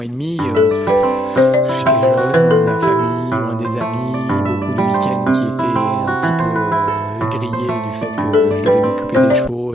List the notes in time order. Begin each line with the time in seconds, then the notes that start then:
0.39 G2
0.55 A4 E5
0.71 D5
0.87 G3 B4
1.03 C4
1.36 C3 C5
1.54 D5
1.69 E4
1.86 C4 E5
2.03 C5
2.17 F#4
2.34 E3 B4
2.50 A4 C5
2.67 B4
2.82 E4 G4
2.99 A4
3.32 A2
3.65 C5
3.81 A3
4.14 D5
4.29 G2
4.45 E5
4.62 D5
4.78 G3
4.94 C5
5.26 C3
5.59 E4
5.76 C4
6.07 F#4
6.23 E3
6.40 C5
6.55 B4
6.72 E4
6.88 A4
7.21 A2
7.53 C5
7.69 A3
8.01 D5
8.18 G2
8.33 A4 E5
8.51 D5
8.66 G3 B4
8.83 C4
9.15 C3 C5
9.30 D5